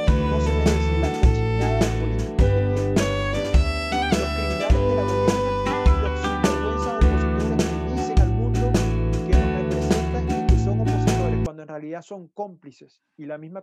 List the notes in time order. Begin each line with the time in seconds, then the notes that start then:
0.06 D2 D3 E3 A3 D4 F#4 B4, kick, snare
0.45 A4, snare
0.64 E3 A3 D4 F#4, snare, hi-hat pedal
1.02 A3 D4 F#4, snare
1.13 snare
1.23 A1 A4, kick, snare
1.60 A3 D4 F#4, snare
1.80 E3 A3 D4 F#4, snare, hi-hat pedal
2.18 snare
2.38 G1 G2 D3 G3 B3 D4 G4, kick, snare
2.76 snare
2.96 G3 B3 D4 G4 C#5, snare, hi-hat pedal
3.33 G3 B3 D4 G4 D5, snare
3.44 snare
3.54 D2 E5, kick, snare
3.91 G3 B3 D4 G4 F#5, snare
4.02 G5
4.12 G3 B3 D4 G4 E5, snare, hi-hat pedal
4.49 snare
4.59 D5, snare
4.70 G1 G2 D3 G3 B3 D4 G4 B4, kick, snare
5.07 snare
5.28 G3 B3 D4 G4, snare, hi-hat pedal
5.65 G3 B3 D4 G4, snare
5.86 D2 E4, kick, snare
6.05 F#4
6.23 G3 B3 D4 G4, snare
6.43 G3 B3 D4 G4, snare, hi-hat pedal
6.81 snare
7.01 D2 D3 E3 A3 D4 F#4, kick, snare
7.39 snare
7.59 E3 A3 D4 F#4, snare, hi-hat pedal
7.96 A3 D4 F#4, snare
8.17 A1, kick, snare
8.54 A3 D4 F#4, snare
8.74 E3 A3 D4 F#4, snare, hi-hat pedal
9.12 snare
9.32 D2 D3 E3 A3 D4 F#4, kick, snare
9.70 snare
9.81 snare
9.90 E3 A3 D4 F#4, snare, hi-hat pedal
10.27 A3 D4 F#4, snare
10.49 A1, kick, snare
10.85 A3 D4 F#4, snare
11.06 E3 A3 D4 F#4, snare, hi-hat pedal